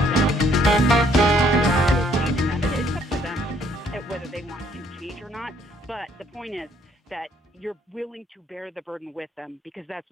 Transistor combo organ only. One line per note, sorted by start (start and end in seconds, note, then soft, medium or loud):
0.00 0.23 F3 medium
0.00 0.24 A#3 medium
0.00 0.24 D#4 medium
0.00 0.24 G#4 loud
0.53 1.04 F3 medium
0.53 1.05 A#3 medium
0.53 1.05 D#4 medium
0.53 1.05 G#4 loud
1.52 1.84 F3 medium
1.52 1.84 A#3 medium
1.52 1.84 D#4 medium
1.52 1.85 G#4 medium
2.14 2.27 F3 medium
2.14 2.27 A#3 medium
2.14 2.28 D#4 medium
2.14 2.28 G#4 medium
2.37 2.51 F3 medium
2.37 2.52 A#3 medium
2.37 2.52 D#4 medium
2.37 2.52 G#4 loud
2.62 2.95 F3 medium
2.62 2.95 A#3 medium
2.62 2.96 D#4 medium
2.62 2.96 G#4 medium
3.24 3.43 F3 loud
3.24 3.44 A#3 loud
3.24 3.44 D#4 medium
3.24 3.44 G#4 loud
3.60 3.74 F3 medium
3.60 3.75 A#3 medium
3.60 3.75 D#4 medium
3.60 3.75 G#4 medium
3.85 4.18 F3 medium
3.85 4.18 A#3 loud
3.85 4.19 D#4 medium
3.85 4.19 G#4 loud
4.48 4.99 F3 loud
4.48 5.00 A#3 medium
4.48 5.00 D#4 medium
4.48 5.00 G#4 loud
5.46 5.78 F3 loud
5.46 5.79 A#3 medium
5.46 5.79 D#4 medium
5.46 5.79 G#4 loud
6.08 6.22 F3 loud
6.08 6.22 A#3 medium
6.08 6.22 D#4 medium
6.08 6.23 G#4 loud
6.33 6.46 F3 medium
6.33 6.47 A#3 medium
6.33 6.47 D#4 medium
6.33 6.47 G#4 loud
6.57 6.90 F3 medium
6.57 6.90 A#3 medium
6.57 6.90 D#4 medium
6.57 6.91 G#4 medium
7.08 7.30 D5 medium
7.19 7.38 F3 loud
7.19 7.39 A#3 medium
7.19 7.39 D#4 loud
7.19 7.39 G#4 loud
7.32 7.55 D#5 medium
7.56 7.70 F3 medium
7.56 7.70 A#3 medium
7.56 7.70 D#4 medium
7.56 7.70 G#4 medium
7.56 7.79 F5 medium